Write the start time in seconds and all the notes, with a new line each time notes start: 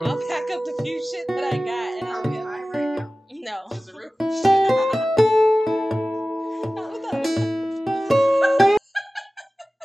Already playing: B4
0.05 D3
0.79 D3
1.29 F#4
1.51 D3
2.01 F#4
2.24 D3
2.74 D4
2.97 A2
3.71 A2
4.20 E4
4.44 A2 G4
4.69 C5
4.93 E5
5.17 A2 A4
5.67 E4
5.91 A2
6.63 A2
7.12 C#4
7.24 E4
7.36 A2
7.87 G4
8.10 A2 C#5
8.60 E4 G#4